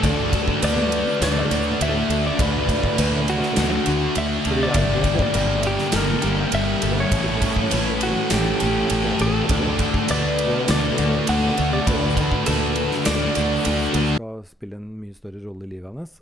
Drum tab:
RD |x-x-x-x-x-x-x-x-|x-x-x-x-x-x-x-x-|x-x-x-x-x-x-x-x-|x-x-x-x-x-x-x-x-|
SD |--------o-------|-------oo-------|-------oo-------|--------o-------|
BD |o-oo------------|o-oo------------|o-oo------------|o-oo------------|

RD |x-x-x-x-x-x-x-x-|x-x-x-x-x-x-x-x-|
SD |--------o-------|-------oo-------|
BD |o-oo------------|o-oo------------|